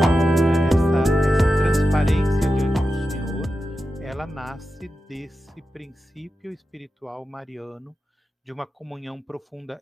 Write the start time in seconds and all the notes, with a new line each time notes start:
Already playing: E2 G3 B3 E4 G4 D5 E5 G6
0.03 C3 E4, kick, clap, cabasa
0.20 cabasa
0.37 E4, cabasa
0.54 cabasa
0.71 E2 G3 G4, kick, cabasa
1.05 G1 B3 A4, cabasa
1.23 cabasa
1.40 G2 G3, kick, cabasa
1.57 cabasa
1.74 D4, cabasa
1.91 cabasa
2.03 C5
2.08 G3, kick, cabasa
2.25 cabasa
2.42 C2 G4, cabasa
2.46 A4
2.59 cabasa
2.76 G2, kick, clap, cabasa
2.93 cabasa
3.10 A1 D4, cabasa
3.27 cabasa
3.44 G3, kick, cabasa
3.61 cabasa
3.78 G1 C4, cabasa
3.95 cabasa
4.12 G2, kick, cabasa
4.29 cabasa
4.47 D4, cabasa
4.64 cabasa
4.80 G3, kick, cabasa
4.98 cabasa
5.02 cabasa
5.06 cabasa
5.11 cabasa
5.15 C2 G4, cabasa
5.24 cabasa
5.28 cabasa
5.32 cabasa
5.49 G2, kick, clap, cabasa
5.66 cabasa
5.83 D4, cabasa
6.00 cabasa
6.17 G2 G3, kick, cabasa
6.43 cabasa
6.51 D2 C4, cabasa
6.68 cabasa